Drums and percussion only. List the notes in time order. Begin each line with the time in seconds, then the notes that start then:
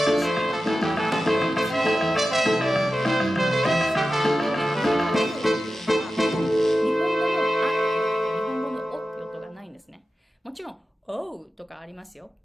0.07 bombo low, bombo rim, high conga, short guiro
0.21 bombo rim, short guiro
0.37 bombo low, bombo rim, high conga, long guiro
0.67 bombo rim, high conga, short guiro
0.81 bombo rim, high conga, short guiro
0.96 bombo rim, high conga, long guiro
1.12 low conga
1.26 bombo low, bombo rim, low conga, short guiro
1.41 bombo rim, low conga, short guiro
1.56 bombo low, bombo rim, high conga, long guiro
1.85 bombo rim, high conga, short guiro
2.01 bombo rim, short guiro
2.16 bombo rim, high conga, long guiro
2.46 bombo low, bombo rim, high conga, short guiro
2.61 bombo rim, short guiro
2.76 bombo low, bombo rim, high conga, long guiro
3.05 bombo rim, high conga, short guiro
3.20 bombo rim, short guiro
3.36 bombo rim, high conga, low conga, long guiro
3.65 bombo low, bombo rim, high conga, low conga, short guiro
3.81 bombo rim, short guiro
3.95 bombo low, bombo rim, high conga, long guiro
4.25 bombo rim, high conga, short guiro
4.40 bombo rim, short guiro
4.54 bombo rim, high conga, long guiro
4.84 bombo low, bombo rim, high conga, short guiro
4.99 bombo rim, short guiro
5.14 bombo low, high conga, long guiro
5.44 bombo low, high conga, long guiro
5.88 bombo low, high conga
6.17 bombo low, high conga, long guiro
6.32 bombo low, low conga, long guiro